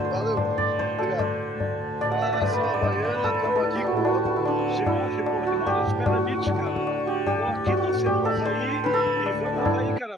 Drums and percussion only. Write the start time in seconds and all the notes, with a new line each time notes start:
0.37 tabla na, tabla ge
0.59 tabla ge
0.79 tabla tin, tabla ge
0.99 tabla na
1.19 tabla na, tabla ge
1.60 tabla tin, tabla ge
2.01 tabla na
2.42 tabla na, tabla ge
2.82 tabla tin, tabla ge
3.24 tabla tin, tabla ge
3.44 tabla na
3.64 tabla tin
3.85 tabla na
4.05 tabla na
4.25 tabla ke
4.46 tabla na
4.86 tabla na, tabla ge
5.26 tabla na
5.67 tabla na, tabla ge
5.87 tabla ge
6.06 tabla na, tabla ge
6.47 tabla tin, tabla ge
6.67 tabla na
6.76 tabla ke
6.87 tabla na
7.27 tabla na, tabla ge
7.47 tabla ge
7.67 tabla tin, tabla ge
8.06 tabla tin, tabla ge
8.27 tabla na
8.37 tabla ke
8.46 tabla tin
8.86 tabla te
8.97 tabla te
9.07 tabla ke
9.17 tabla te
9.26 tabla na
9.46 tabla na
9.66 tabla na, tabla ge
9.86 tabla ge